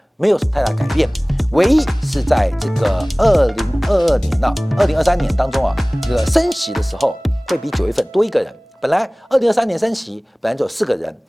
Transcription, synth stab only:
0, 0, Header, 1, 2, 480
1, 0, Start_track
1, 0, Tempo, 487805
1, 414, Time_signature, 4, 2, 24, 8
1, 9163, End_track
2, 0, Start_track
2, 0, Title_t, "Synth stab"
2, 0, Program_c, 0, 62
2, 653, Note_on_c, 0, 57, 74
2, 653, Note_on_c, 0, 64, 64
2, 653, Note_on_c, 0, 74, 81
2, 733, Note_off_c, 0, 57, 0
2, 733, Note_off_c, 0, 64, 0
2, 733, Note_off_c, 0, 74, 0
2, 794, Note_on_c, 0, 64, 89
2, 794, Note_on_c, 0, 74, 106
2, 795, Note_on_c, 0, 57, 99
2, 883, Note_off_c, 0, 57, 0
2, 883, Note_off_c, 0, 64, 0
2, 883, Note_off_c, 0, 74, 0
2, 2573, Note_on_c, 0, 57, 71
2, 2573, Note_on_c, 0, 64, 66
2, 2573, Note_on_c, 0, 74, 76
2, 2653, Note_off_c, 0, 57, 0
2, 2653, Note_off_c, 0, 64, 0
2, 2653, Note_off_c, 0, 74, 0
2, 2714, Note_on_c, 0, 74, 86
2, 2715, Note_on_c, 0, 57, 74
2, 2715, Note_on_c, 0, 64, 66
2, 2803, Note_off_c, 0, 57, 0
2, 2803, Note_off_c, 0, 64, 0
2, 2803, Note_off_c, 0, 74, 0
2, 4494, Note_on_c, 0, 57, 74
2, 4494, Note_on_c, 0, 64, 70
2, 4494, Note_on_c, 0, 74, 81
2, 4573, Note_off_c, 0, 57, 0
2, 4573, Note_off_c, 0, 64, 0
2, 4573, Note_off_c, 0, 74, 0
2, 4635, Note_on_c, 0, 57, 98
2, 4635, Note_on_c, 0, 64, 88
2, 4635, Note_on_c, 0, 74, 106
2, 4724, Note_off_c, 0, 57, 0
2, 4724, Note_off_c, 0, 64, 0
2, 4724, Note_off_c, 0, 74, 0
2, 9163, End_track
0, 0, End_of_file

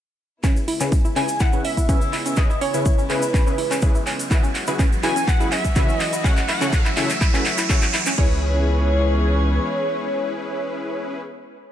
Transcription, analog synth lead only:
0, 0, Header, 1, 2, 480
1, 0, Start_track
1, 0, Key_signature, 4, "minor"
1, 0, Tempo, 483871
1, 434, Time_signature, 4, 2, 24, 8
1, 11623, End_track
2, 0, Start_track
2, 0, Title_t, "Analog synth lead"
2, 0, Program_c, 0, 81
2, 1153, Note_on_c, 0, 80, 106
2, 1393, Note_on_c, 0, 78, 106
2, 1408, Note_off_c, 0, 80, 0
2, 1632, Note_on_c, 0, 76, 108
2, 1647, Note_off_c, 0, 78, 0
2, 2351, Note_on_c, 0, 75, 102
2, 2366, Note_off_c, 0, 76, 0
2, 2590, Note_on_c, 0, 73, 96
2, 2605, Note_off_c, 0, 75, 0
2, 3065, Note_off_c, 0, 73, 0
2, 3071, Note_on_c, 0, 71, 87
2, 3993, Note_off_c, 0, 71, 0
2, 4994, Note_on_c, 0, 80, 109
2, 5232, Note_on_c, 0, 78, 106
2, 5247, Note_off_c, 0, 80, 0
2, 5467, Note_off_c, 0, 78, 0
2, 5473, Note_on_c, 0, 76, 106
2, 5949, Note_off_c, 0, 76, 0
2, 5949, Note_on_c, 0, 75, 106
2, 6191, Note_on_c, 0, 78, 110
2, 6206, Note_off_c, 0, 75, 0
2, 6426, Note_off_c, 0, 78, 0
2, 6432, Note_on_c, 0, 78, 106
2, 6799, Note_off_c, 0, 78, 0
2, 6799, Note_on_c, 0, 76, 106
2, 6913, Note_off_c, 0, 76, 0
2, 6913, Note_on_c, 0, 76, 89
2, 7874, Note_off_c, 0, 76, 0
2, 8114, Note_on_c, 0, 73, 101
2, 11118, Note_off_c, 0, 73, 0
2, 11623, End_track
0, 0, End_of_file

